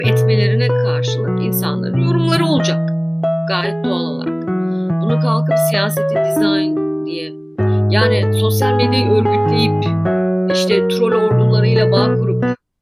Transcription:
hollow-body jazz guitar
Already playing: B3
0.04 B2 A4
0.69 B4
1.08 A4
1.27 F#3
1.94 C3
2.35 D#3
2.57 E3 D#5
3.23 E5
3.64 G#4
3.84 B3
4.26 E4
4.47 F#3
4.90 E3
5.09 D#3 D#5
5.51 E5
5.74 D#5
5.97 C#5
6.15 G4 E5
6.36 D#4
6.77 G4
7.58 G#2 F#4 D#5
8.01 B4
8.23 A4
8.62 G#4
8.82 B3
9.25 G#4
9.45 D#3
9.86 E3
10.05 F#3 C#5 E5
10.50 C#5
10.71 A#4
11.12 A4
11.30 B2 F#3
11.76 A4
11.97 B3
12.43 B3

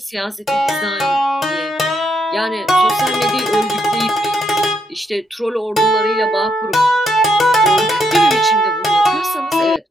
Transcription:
bouzouki
0.47 C#4
0.69 D#4
1.00 C#4
1.42 D#4
1.80 D#4
1.91 E4
2.69 F#4
2.90 G#4
2.99 G#4
3.07 G#4
3.14 G#4
3.22 G#4
3.29 G#4
3.39 G#4
3.46 G#4
3.53 G#4
3.62 G#4
3.70 G#4
3.78 G#4
3.84 G#4
3.93 G#4
4.00 G#4
4.09 G#4
4.16 G#4
4.24 G#4
4.34 G#4
4.41 G#4
4.49 G#4
4.57 G#4
4.63 G#4
5.76 A4
6.73 B4
7.06 A4
7.24 G#4
7.40 B4
7.54 A4
7.66 G#4
7.78 A4
7.89 B4
8.01 A4
8.11 G#4 A4
8.31 A4
8.85 G#4
9.05 F#4
9.52 E4

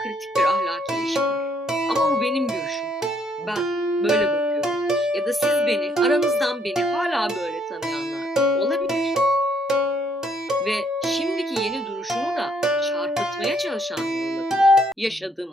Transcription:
cuban tres
Already playing: A4
0.35 C#5
0.89 E4
1.16 C#4
1.69 E4
1.96 C#5
2.49 E4
3.02 A4
3.56 F4
4.09 D4
4.63 F4
4.90 D5
5.42 D4
5.96 F4
6.22 D5
6.76 F4
7.29 A4
7.83 E4
8.36 C#4
8.89 E4
9.16 C#5
9.70 C#4
10.23 E4
10.50 C#5
11.04 E4
11.56 A4
12.10 F4
12.63 D4
13.17 F4
13.44 D5
13.97 E4
14.51 G4
14.77 E5

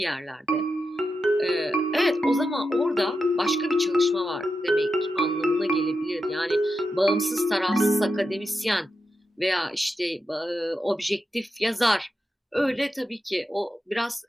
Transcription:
marimba
0.48 D#4
0.99 F#4
1.24 G#4
1.49 F#4
1.74 D#4
1.98 F4
2.23 C#4
2.72 F4
2.97 F#4
3.21 F4
3.46 D#4
3.71 F4
3.95 F4
4.43 F#4
4.68 G#4
4.94 F#4
5.19 D#4
5.44 F4
5.70 D#4
6.23 F#4
6.50 G#4
6.79 F#4
7.08 D#4
7.38 F4
7.68 G#3
7.72 B3 D#4
7.80 G#4

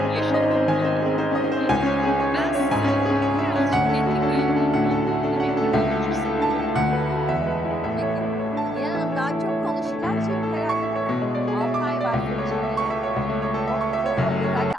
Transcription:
grand piano
Already playing: G#1 G#2 C4 C5 G#5
0.00 G#4
0.05 C4
0.17 D#4 C5
0.30 C#4 D#5
0.42 D#4
0.51 C5
0.55 C4
0.68 D#3 G#5
0.80 C4
0.84 C5
1.02 C4 G#4
1.18 D#4 C5
1.31 C#4 D#5
1.44 D#4
1.52 C5
1.57 C4
1.69 C#2 G#5
1.82 C#4 C#5
2.03 G#4
2.07 C#4
2.20 C#5
2.33 D4
2.37 E5
2.55 C#5
2.59 C#4
2.71 G#2 G#5
2.84 C#4 C#5
3.05 G#4
3.10 C#4
3.22 C#5
3.34 D4
3.39 E5
3.56 C#4 C#5
3.72 D2 F#5
3.85 A3 A4
4.06 A3 F#4
4.22 D4 A4
4.35 C#4
4.39 F#5
4.48 D4
4.57 A4
4.61 A3
4.74 A2 F#5
4.86 A3
4.91 A4
5.07 F#4
5.12 A3
5.23 D4 A4
5.36 C#4
5.40 F#5
5.48 D4
5.57 A4
5.62 A3
5.73 C#2 E5
5.87 A3
5.91 A4
6.08 E4
6.12 A3
6.25 A4
6.37 D4
6.42 A5
6.59 A3 A4
6.76 D2 F#5
6.89 A3 B4
7.10 F#4
7.15 A3
7.28 E2 E5
7.42 G#3
7.47 B4
7.65 E4
7.70 G#3
7.83 A1 A2 E5
7.98 A3 C#5
8.21 A3 E4
8.39 C#5
8.52 D4
8.57 A5
8.76 C#5
8.81 A3
8.95 E3 E5
9.08 A3 C#5
9.30 E4
9.35 A3
9.49 C#5
9.63 D4
9.67 A5
9.85 C#5
9.90 A3
10.02 A1 A2
10.17 A3
10.30 C#5
10.43 A4
10.57 E5
10.69 C#6
10.82 E5
10.96 C#5
11.09 B2
11.22 G#3
11.35 D5
11.47 G#4
11.61 E5
11.74 D6
11.87 E5
12.01 D5
12.13 C#2
12.26 A3
12.38 C#5
12.51 A4
12.63 E5
12.77 C#6
12.90 E5
13.03 C#5
13.16 C#2
13.29 A3
13.42 C#5
13.54 A4
13.67 E5
13.81 C#6
13.93 E5
14.06 C#5
14.17 F#1 F#2
14.31 A3
14.44 C#5
14.57 A4

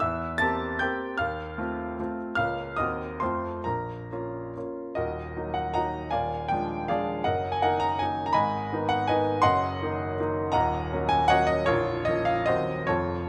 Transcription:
grand piano
0.00 E2 E5 E6
0.38 A#3 C4 G4 A5 A6
0.79 A#3 C4 G4 G5 G6
1.18 D#2 F5 F6
1.58 A3 C4 F4
2.00 A3 C4 F4
2.35 C#2 A#3 C#4 F4 F5 F6
2.76 D#2 A#3 C4 D#5 D#6
2.80 F#4
3.20 F2 A3 C4 F4 C5 C6
3.64 A#1 A#4 A#5
4.12 A#3 C#4 F4
4.57 A#3 C#4 F4
4.95 D#1 D#2 F#4 A#4 D#5
5.37 F#3 A#3 D#4
5.54 F#5
5.74 F#3 A#3 D#4 D#5 F#5 A#5
6.11 D#1 D#2 D5 F5 G#5
6.49 F3 G#3 D4 G5
6.88 F3 G#3 D4 G#4 D5 F5
7.24 F#1 F#2 A#4 D#5 F#5
7.52 G#5
7.62 D#3 A#3 D#4 A#4 D#5 F#5
7.80 A#5
7.99 D#3 A#3 D#4 G#5
8.26 A#5
8.33 G#1 G#2 D#5 G#5 B5
8.73 D#3 B3 D#4
8.89 F#5
9.07 D#3 B3 D#4 B4 D#5 G#5
9.42 F#1 F#2 D#5 F#5 C6
9.82 D#3 A#3 D#4
10.19 D#3 A#3 D#4
10.52 D#1 D#2 D#5 F#5 A#5
10.93 F#3 A#3 C#4
11.09 G#5
11.28 F#3 A#3 C#4 C#5 D#5 F#5
11.47 D#5
11.66 A#0 A#1 F4 A#4 C#5
12.05 F3 A#3 C#4 D#5
12.25 F5
12.46 D#1 D#2 F#3 C4 F#4 C5 D#5
12.87 F1 F2 F4 A4 C#5

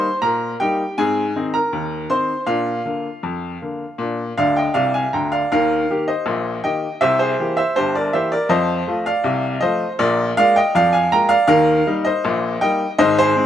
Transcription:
upright piano
Already playing: C5 C6
0.22 A#2 A#4 A#5
0.60 G3 A#3 D#4 G4 G5
0.98 G#2 C4 G#4 G#5
1.36 D#3 C4 D#4
1.54 A#4 A#5
1.73 D#2
2.10 D#3 C4 D#4 C5 C6
2.46 A#2 D4 F4 F5
2.85 D3 A#3
3.23 F2
3.62 D3 A#3
3.98 A#2 D4
4.37 D2 D3 D5 F5
4.57 D#5 G5
4.74 C2 C3 D5 F5
4.94 F5 G#5
5.13 D2 D3 G5 A#5
5.32 D5 F5
5.52 D#2 D#3 A#4 F5
5.90 D#3 A#3 G4
6.08 C5 D#5
6.26 A#1 A#2
6.64 D#3 A#3 G4 D#5 G5
7.01 C2 C3 C5 E5
7.19 G#4 C5
7.40 E3 A#3 G4
7.57 C5 E5
7.76 G1 G2 G4 C5
7.95 A#4 D5
8.13 E3 A#3 G4 C5 E5
8.32 A#4 D5
8.49 F2 F3 C5 D#5
8.87 F3 A3 F4
9.06 D5 F5
9.24 C2 C3
9.61 F3 A3 F4 C5 D#5
9.99 A#1 A#2 A#4 D5
10.37 G#3 A#3 F4 D5 F5
10.56 D#5 G5
10.75 F2 F3 D5 F5
10.93 F5 G#5
11.12 G#3 A#3 F4 G5 A#5
11.29 D5 F5
11.47 D#2 D#3 A#4 F5
11.87 G3 A#3 D#4
12.05 C5 D#5
12.24 A#1 A#2
12.61 G3 A#3 D#4 D#5 G5
12.98 G#1 G#2 C5 D#5
13.19 G#4 C5
13.36 G#3 C4 D#4

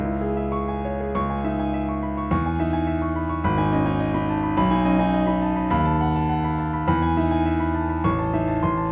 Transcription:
grand piano
Already playing: C#2
0.05 E4
0.21 G#4
0.37 E5
0.52 C#6
0.68 G#5
0.85 C#5
1.00 G#4
1.15 C#2 C#6
1.30 G#5
1.44 D#4 E5
1.59 G#5
1.74 E5
1.89 C#6
2.03 B5
2.17 C#6
2.31 E2 C#6
2.46 G#5
2.59 D#4 E5
2.73 G#5
2.87 E5
3.02 C#6
3.16 B5
3.29 C#6
3.44 G#1 B5
3.57 D#4 G#5
3.72 C#4 D#5
3.85 D#4 G#5
4.00 D#5
4.14 D#4 B5
4.29 A5
4.43 B5
4.57 B1 B5
4.70 D#4 G#5
4.85 C#4 D#5
4.99 D#4 G#5
5.14 D#5
5.27 D#4 B5
5.42 A5
5.56 B5
5.70 D#2 B5
5.85 A5
6.01 F#5
6.16 A5
6.29 F#5
6.44 B5
6.58 A5
6.73 B5
6.88 E2 B5
7.02 G#5
7.17 D#4 E5
7.31 G#5
7.46 E5
7.60 B5
7.74 A5
7.89 B5
8.04 A1 C#6
8.19 A5
8.33 D#4 E5
8.48 A5
8.63 A1 C6
8.77 A5

